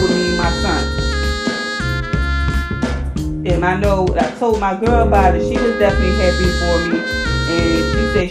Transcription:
Already playing: vibraphone A#3 D#4 G#4 C5, muted trumpet C5
0.09 snare, closed hi-hat
0.44 upright bass C#2, muted trumpet A#4, kick, closed hi-hat
0.78 closed hi-hat
0.98 kick
1.11 muted trumpet G#4, closed hi-hat
1.45 snare, closed hi-hat
1.80 upright bass C2, muted trumpet F4, closed hi-hat
2.03 muted trumpet F4
2.14 upright bass C#2, kick, closed hi-hat
2.48 kick, closed hi-hat
2.71 upright bass C#2
2.82 snare, closed hi-hat
3.16 upright bass D#2, closed hi-hat
3.50 kick, closed hi-hat
3.84 kick, closed hi-hat
4.07 kick, closed hi-hat
4.19 snare, closed hi-hat
4.53 snare, closed hi-hat
4.83 upright bass C#2, vibraphone A#3 D#4 G#4, kick, closed hi-hat
4.89 vibraphone C5
5.23 closed hi-hat
5.43 upright bass D#2
5.55 muted trumpet G#4, snare, closed hi-hat
5.89 upright bass C#2, muted trumpet G#4, kick, closed hi-hat
6.23 closed hi-hat
6.44 kick
6.57 closed hi-hat
6.91 muted trumpet C5, snare, closed hi-hat
7.25 upright bass C2, muted trumpet A#4, snare, closed hi-hat
7.56 upright bass C#2, vibraphone A#3 D#4, kick, closed hi-hat
7.61 vibraphone G#4 C5
7.94 muted trumpet G#4, kick, closed hi-hat
8.16 upright bass C#2

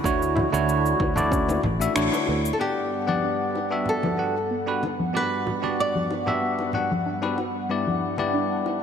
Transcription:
Already playing: analog synth pad D3 E4 F#4
0.04 fretless electric bass D2, tine electric piano A3 D4 E4 F#4 C#5, kick, cabasa
0.22 cabasa
0.36 synth pluck E4, low conga
0.52 fretless electric bass D2, tine electric piano A3 D4 E4 F#4 C#5, high conga, cabasa
0.69 cabasa
0.86 cabasa
0.99 fretless electric bass D2, synth pluck F#4, kick, high bongo
1.16 tine electric piano A3 D4 E4 F#4 D5, low conga, cabasa
1.31 synth pluck C#4, kick, cabasa
1.49 high bongo, high conga, cabasa
1.63 fretless electric bass A1, kick, low conga
1.80 tine electric piano A3 D4 E4 F#4 E5, cabasa
1.95 fretless electric bass A1, tine electric piano A3 D4 E4 F#4 C#5, synth pluck D4, finger snap, cabasa
2.12 high bongo, cabasa
2.27 fretless electric bass D2, synth pluck E4, high bongo
2.45 cabasa
2.53 nylon-string guitar A4
2.59 analog synth pad G2 G3 B3 F#5, tine electric piano B3 D4 G4 D5 F#5, synth pluck B3, nylon-string guitar G4
3.07 tine electric piano B3 D4 G4 D5 F#5, high conga, low conga
3.23 synth pluck D4
3.55 synth pluck F#4, high bongo
3.70 tine electric piano B3 D4 F#4 G4 E5
3.86 nylon-string guitar A4, low conga
4.03 high bongo, high conga, low conga
4.17 tine electric piano B3 D4 F#4 G4 F#5, synth pluck G4
4.51 synth pluck B3
4.66 tine electric piano B3 D4 F#4 G4 B4
4.83 synth pluck D4, high bongo, high conga
5.00 low conga
5.13 tine electric piano B3 D4 F#4 G4 D5, nylon-string guitar B4
5.47 synth pluck F#4, low conga
5.62 tine electric piano B3 D4 F#4 G4 D5, high conga
5.80 nylon-string guitar D5
5.95 low conga
6.10 synth pluck G4, high bongo
6.26 tine electric piano B3 D4 F#4 G4 E5, low conga
6.42 synth pluck B3
6.59 high bongo
6.73 tine electric piano B3 D4 F#4 G4 F#5, low conga
6.92 low conga
7.06 synth pluck D4
7.22 tine electric piano B3 D4 F#4 G4 B4, high bongo
7.38 synth pluck F#4, high bongo
7.69 tine electric piano G2 B3 D4 E4 G4 D5, synth pluck B3, analog synth pad D4
7.87 low conga
8.17 tine electric piano G2 B3 D4 E4 G4 D5, high conga
8.34 synth pluck D4
8.66 synth pluck E4, high bongo

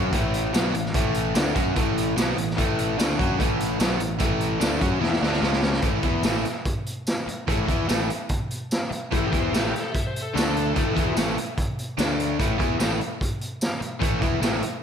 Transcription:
Already playing: picked electric bass F#2, overdriven electric guitar F#3 C#4 F#4
0.13 picked electric bass A1, overdriven electric guitar A2 E3 A3, kick, closed hi-hat
0.34 closed hi-hat
0.53 picked electric bass B1, overdriven electric guitar B2 F#3 B3, snare, closed hi-hat, tambourine
0.74 picked electric bass A1, overdriven electric guitar A2 E3, closed hi-hat
0.85 snare
0.94 picked electric bass A1, overdriven electric guitar A2 E3 A3, kick, closed hi-hat
1.14 closed hi-hat
1.35 picked electric bass D2, overdriven electric guitar D3 A3 D4, snare, closed hi-hat, tambourine
1.55 picked electric bass F#2, overdriven electric guitar F#3 C#4 F#4, kick, closed hi-hat
1.76 picked electric bass A1, overdriven electric guitar A2 E3 A3, kick, closed hi-hat
1.97 closed hi-hat
2.17 picked electric bass B1, overdriven electric guitar B2 F#3 B3, snare, closed hi-hat, tambourine
2.36 picked electric bass A1, overdriven electric guitar A2 E3, closed hi-hat
2.50 snare
2.57 picked electric bass A1, overdriven electric guitar A2 E3 A3, kick, closed hi-hat
2.79 closed hi-hat
2.98 picked electric bass D2, overdriven electric guitar D3 A3 D4, snare, closed hi-hat, tambourine
3.17 picked electric bass F#2, overdriven electric guitar F#3 C#4 F#4, kick, closed hi-hat
3.38 picked electric bass A1, overdriven electric guitar A2 E3 A3, kick, closed hi-hat
3.60 closed hi-hat
3.79 picked electric bass B1, overdriven electric guitar B2 F#3 B3, snare, closed hi-hat, tambourine
3.99 picked electric bass A1, overdriven electric guitar A2 E3, closed hi-hat
4.19 picked electric bass A1, overdriven electric guitar A2 E3 A3, kick, closed hi-hat
4.40 closed hi-hat
4.60 picked electric bass D2, overdriven electric guitar D3 A3 D4, snare, closed hi-hat, tambourine
4.81 picked electric bass F#2, overdriven electric guitar F#3 C#4 F#4, kick, closed hi-hat
5.00 picked electric bass E2, overdriven electric guitar E3 B3 E4, snare
5.13 snare
5.21 picked electric bass D2, overdriven electric guitar D3 A3 D4, snare
5.33 snare
5.41 picked electric bass C#2, overdriven electric guitar C#3 G#3 C#4, snare
5.53 snare
5.62 snare
5.73 snare
5.82 picked electric bass A1, overdriven electric guitar A2 E3 A3, kick, closed hi-hat
6.02 picked electric bass E2, overdriven electric guitar E3 B3 E4, kick, closed hi-hat
6.23 picked electric bass A1, overdriven electric guitar A2 E3 A3, snare, closed hi-hat, tambourine
6.45 snare, closed hi-hat
6.65 kick, closed hi-hat
6.86 closed hi-hat
7.07 snare, closed hi-hat, tambourine
7.27 muted picked electric bass stroke, muted overdriven electric guitar stroke, closed hi-hat
7.48 picked electric bass A1, overdriven electric guitar A2 E3 A3, kick, closed hi-hat
7.67 picked electric bass E2, overdriven electric guitar E3 B3 E4, kick, closed hi-hat
7.88 picked electric bass A1, overdriven electric guitar A2 E3 A3, snare, closed hi-hat, tambourine
8.10 closed hi-hat
8.29 kick, closed hi-hat
8.51 closed hi-hat
8.71 snare, closed hi-hat, tambourine
8.91 muted overdriven electric guitar stroke, muted picked electric bass stroke, closed hi-hat
9.12 picked electric bass A1, overdriven electric guitar A2 E3 A3, lead electric guitar E4, kick, closed hi-hat
9.26 lead electric guitar G4
9.31 picked electric bass E2, overdriven electric guitar E3 B3 E4, kick, closed hi-hat
9.39 lead electric guitar C5
9.52 picked electric bass A1, overdriven electric guitar A2 E3 A3, lead electric guitar A4, snare, closed hi-hat, tambourine
9.66 lead electric guitar G4
9.75 snare, closed hi-hat
9.80 lead electric guitar A4
9.92 lead electric guitar E5, kick, closed hi-hat
10.07 lead electric guitar C5
10.16 closed hi-hat
10.22 lead electric guitar A4
10.34 picked electric bass D2, overdriven electric guitar D3 A3 D4, lead electric guitar A4, closed hi-hat, tambourine
10.38 snare
10.56 closed hi-hat
10.75 picked electric bass A1, overdriven electric guitar A2 E3 A3, kick, closed hi-hat
10.95 picked electric bass E2, overdriven electric guitar E3 B3 E4, kick, closed hi-hat
11.17 picked electric bass A1, overdriven electric guitar A2 E3 A3, snare, closed hi-hat, tambourine
11.38 closed hi-hat
11.57 kick, closed hi-hat
11.79 closed hi-hat
11.98 picked electric bass D2, overdriven electric guitar D3 A3 D4, snare, closed hi-hat, tambourine
12.20 closed hi-hat
12.39 picked electric bass A1, overdriven electric guitar A2 E3 A3, kick, closed hi-hat
12.58 picked electric bass E2, overdriven electric guitar E3 B3 E4, kick, closed hi-hat
12.79 picked electric bass A1, overdriven electric guitar A2 E3 A3, snare, closed hi-hat, tambourine
13.01 closed hi-hat
13.21 kick, closed hi-hat
13.41 closed hi-hat
13.61 snare, closed hi-hat, tambourine
13.81 muted overdriven electric guitar stroke, muted picked electric bass stroke, closed hi-hat
14.00 picked electric bass A1, overdriven electric guitar A2 E3 A3, kick, closed hi-hat
14.21 picked electric bass E2, overdriven electric guitar E3 B3 E4, kick, closed hi-hat
14.40 picked electric bass A1, overdriven electric guitar A2 E3 A3, snare, closed hi-hat, tambourine
14.62 closed hi-hat

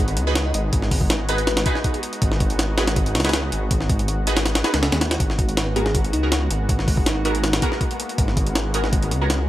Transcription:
Already playing: detuned saw bass G#1, analog synth pad G#3 B3 D#4 F#4
0.08 closed hi-hat
0.17 detuned saw bass C#2, closed hi-hat
0.27 synth stab D#4 F#4 G#4 B4, fm electric piano B4
0.35 snare, closed hi-hat
0.46 fm electric piano D#5
0.54 detuned saw bass G#1, fm electric piano D#5, closed hi-hat
0.73 detuned saw bass G#1, kick, closed hi-hat
0.82 snare
0.91 kick, open hi-hat
1.01 kick
1.10 snare, closed hi-hat
1.29 synth stab D#4 F#4 G#4 B4, fm electric piano B4, closed hi-hat
1.38 closed hi-hat
1.47 fm electric piano B4, snare, closed hi-hat
1.57 snare, closed hi-hat
1.66 synth stab D#4 F#4 G#4 B4, kick, closed hi-hat
1.75 snare
1.84 kick, closed hi-hat
1.94 closed hi-hat
2.03 closed hi-hat
2.13 closed hi-hat
2.22 detuned saw bass G#1, kick, closed hi-hat
2.32 snare
2.40 kick, closed hi-hat
2.50 closed hi-hat
2.59 snare, closed hi-hat
2.78 synth stab D#4 F#4 G#4 B4, snare, closed hi-hat
2.87 snare, closed hi-hat
2.96 kick, closed hi-hat
3.06 closed hi-hat
3.15 detuned saw bass C#2, snare, closed hi-hat
3.20 snare, closed hi-hat
3.25 synth stab D#4 F#4 G#4 B4, snare, closed hi-hat
3.29 snare, closed hi-hat
3.33 snare, closed hi-hat
3.52 detuned saw bass G#1, closed hi-hat
3.71 detuned saw bass G#1, kick, closed hi-hat
3.81 snare
3.90 kick, closed hi-hat
3.99 closed hi-hat
4.08 closed hi-hat
4.27 synth stab D#4 F#4 G#4 B4, closed hi-hat
4.37 snare, closed hi-hat
4.46 snare, closed hi-hat
4.55 snare, closed hi-hat
4.64 synth stab D#4 F#4 G#4 B4, snare, closed hi-hat
4.74 detuned saw bass C#2, snare, closed hi-hat
4.83 snare, closed hi-hat
4.92 detuned saw bass D#2, snare, closed hi-hat
5.01 snare, closed hi-hat
5.11 snare, closed hi-hat
5.20 detuned saw bass G#1, analog synth pad G#3 A#3 B3, kick, closed hi-hat
5.30 snare
5.39 kick, closed hi-hat
5.49 closed hi-hat
5.57 fm electric piano B4, snare, closed hi-hat
5.76 synth stab B3 F#4 G#4 A#4, fm electric piano G#4, closed hi-hat
5.86 snare
5.95 kick, closed hi-hat
6.04 closed hi-hat
6.13 detuned saw bass C#2, fm electric piano D#4, closed hi-hat
6.23 synth stab B3 F#4 G#4 A#4
6.32 snare, closed hi-hat
6.51 detuned saw bass G#1, closed hi-hat
6.69 detuned saw bass G#1, kick, closed hi-hat
6.79 snare
6.88 kick, open hi-hat
6.97 kick
7.06 fm electric piano D#4, snare, closed hi-hat
7.25 synth stab B3 F#4 G#4 A#4, fm electric piano D#4, closed hi-hat
7.35 closed hi-hat
7.44 snare, closed hi-hat
7.53 snare, closed hi-hat
7.62 synth stab B3 F#4 G#4 A#4, kick, closed hi-hat
7.72 snare
7.81 kick, closed hi-hat
7.91 closed hi-hat
8.00 closed hi-hat
8.09 closed hi-hat
8.18 detuned saw bass G#1, kick, closed hi-hat
8.28 snare
8.37 kick, closed hi-hat
8.47 closed hi-hat
8.55 snare, closed hi-hat
8.74 synth stab B3 F#4 G#4 A#4, closed hi-hat
8.84 snare
8.93 kick, closed hi-hat
9.03 closed hi-hat
9.11 detuned saw bass C#2, closed hi-hat
9.21 synth stab B3 F#4 G#4 A#4
9.30 snare, closed hi-hat

